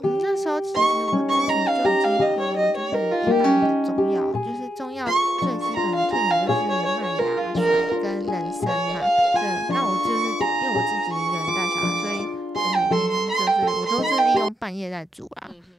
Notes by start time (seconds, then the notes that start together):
0.03 D#3 G4
0.75 D#4 C#6
1.12 G3 C#4
1.29 C#6
1.47 D#4 A#5
1.68 F5
1.84 G4 A#5
2.04 F5
2.19 D#3 G4 D#5
2.39 C#5
2.56 D#5
2.76 C#5
2.92 D#4 A#4
3.11 F4
3.27 G3 A#3
3.31 G4
3.44 C#4
3.62 D#4
3.98 G4
4.34 A#2 G#4
5.06 F4 C#6
5.41 F3 D4
5.61 C#6
5.76 F4 A#5
5.95 F5
6.12 G#4 A#5
6.31 F5
6.48 A#2 G#4 C#5
6.69 C#5
6.85 C#5
7.02 C#5
7.19 F4 A#4
7.38 F4
7.55 F3 D4 A#4
7.91 F4
8.28 G#4
8.62 A#2 G#4
8.67 C#5
9.02 F5
9.34 F4 G#5
9.69 F3 D4 C#6
10.05 F4
10.40 G#4 A#5
10.75 A#2 G#4
11.12 C#6
11.47 F4 D6
11.83 F3 D4
12.19 F4
12.55 G#4 C6
12.75 G5
12.91 F3 A4 C6
13.09 C6
13.29 C6
13.47 G5
13.62 A4
13.67 C6
13.84 C6
13.98 C4 D#4
14.03 C6
14.18 G5
14.34 G4 C6